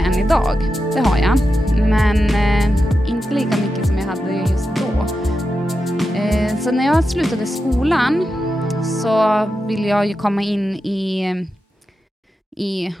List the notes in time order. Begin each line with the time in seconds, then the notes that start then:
Already playing: E1 C3 E3 A3 E4 A4
0.13 cabasa
0.30 udu, cabasa
0.43 D4, cabasa
0.74 cabasa
0.92 cabasa
1.05 A1, snare, cabasa
1.36 udu, cabasa
1.53 cabasa
1.67 A1, cabasa
1.98 kick, cabasa
2.15 A1, udu, cabasa
2.29 snare, cabasa
2.60 cabasa
2.76 udu, cabasa
2.90 F3 D4 F4, kick, cabasa
3.22 cabasa
3.39 cabasa
3.53 snare, cabasa
3.84 kick, cabasa
4.01 cabasa
4.15 cabasa
4.45 kick, cabasa
4.63 cabasa
4.77 snare, cabasa
4.94 udu
5.08 cabasa
5.24 udu, cabasa
5.38 C4, cabasa
5.69 cabasa
5.87 cabasa
6.00 snare, cabasa
6.31 udu, cabasa
6.49 cabasa
6.63 cabasa
6.93 kick, cabasa
7.09 udu, cabasa
7.24 snare, cabasa
7.55 cabasa
7.71 udu, cabasa
7.86 C3 E3 A3 E4 A4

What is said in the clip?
än idag. Det har jag. Men eh, inte lika mycket som jag hade just då. Eh, så när jag slutade skolan så ville jag ju komma in i, i